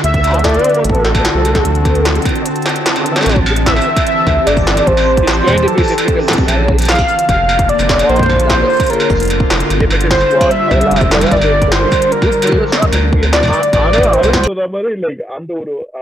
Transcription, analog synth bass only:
\new Staff \with { instrumentName = "Analog synth bass" } { \clef bass \time 4/4 \key a \phrygian \tempo 4 = 149 d,4~ d,16 r8. a,,4 r16 c,8 r16 | d,4~ d,16 r2 r8. | a,,4~ a,,16 r4 r16 d,16 r16 g,,8. r16 | a,,4~ a,,16 r2 r8. |
bes,,4~ bes,,16 r8. f,,4 r16 f,,8 r16 | bes,,4~ bes,,16 r4 r16 f,,8. r16 f,,16 r16 | g,,4~ g,,16 r4 r16 c,16 r16 f,,8. r16 | g,,4~ g,,16 r2 r8. |
d,4~ d,16 r8. a,,4 r16 c,8 r16 | }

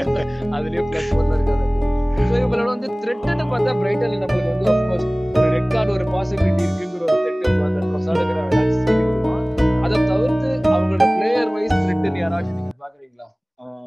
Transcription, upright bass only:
\new Staff \with { instrumentName = "Upright bass" } { \clef bass \time 12/8 \key b \dorian \tempo 4. = 57 e,,4. e,,4. b,,8 r4 b,,4. | b,,4. b,,4. fis,8 r4 fis,4. | b,,4. b,,4. fis,8 r4 fis,4. | }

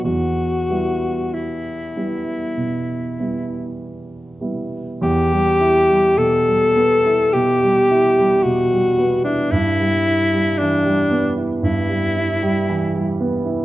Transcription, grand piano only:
\new Staff \with { instrumentName = "Grand piano" } { \clef bass \time 4/4 \key e \minor \tempo 4 = 52 e,8 <g b e'>4 <g b e'>8 b,8 <g b e'>4 <g b e'>8 | e,16 g16 e'16 g16 b,16 g16 b16 e'16 b,16 g16 e'16 g16 b,16 g16 b16 e'16 | g,16 g16 e'16 g16 e16 g16 b16 e'16 g,16 g16 e'16 g16 e16 g16 b16 e'16 | }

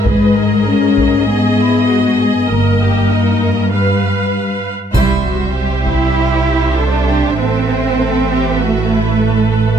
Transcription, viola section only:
\new Staff \with { instrumentName = "Viola section" } { \time 4/4 \key gis \minor \tempo 4 = 98 << { dis''1~ | dis''2 f''4. r8 | \key c \lydian c''1 | b'1 | } \\ { gis'1 | ais'2 b'4. r8 | g1 | a'1 | } >> }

